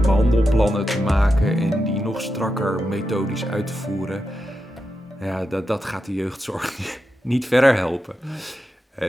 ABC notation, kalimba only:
X:1
M:4/4
L:1/8
Q:1/4=142
K:Ddor
V:1 name="Kalimba"
c2 d2 c e z2 | d2 c2 A B3 | c2 d2 c d3 | d2 c2 A B3 |
c2 d2 c e z2 |]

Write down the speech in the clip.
behandelplannen te maken en die nog strakker methodisch uit te voeren, ja, dat, dat gaat de jeugdzorg niet verder helpen. Nee.